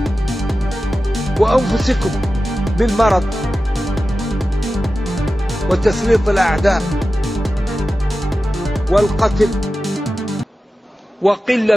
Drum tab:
HH |xxoxxxoxxxoxxxox|xxoxxxoxxxoxxxox|xxoxxxoxxxoxxxox|xxoxxxoxxxoxxxox|
T2 |--o--o------o--o|--o--o------o--o|--o--o------o--o|--o--o------o--o|
BD |o---o---o---o---|o---o---o---o---|o---o---o---o---|o---o---o---o---|

HH |xxoxxxoxxxoxxxox|xxoxxxoxxxoxxxox|
T2 |--o--o------o--o|--o--o------o--o|
BD |o---o---o---o---|o---o-----------|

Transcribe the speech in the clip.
وأنفسكم بالمرض وتسليط الأعداء والقتل وقلة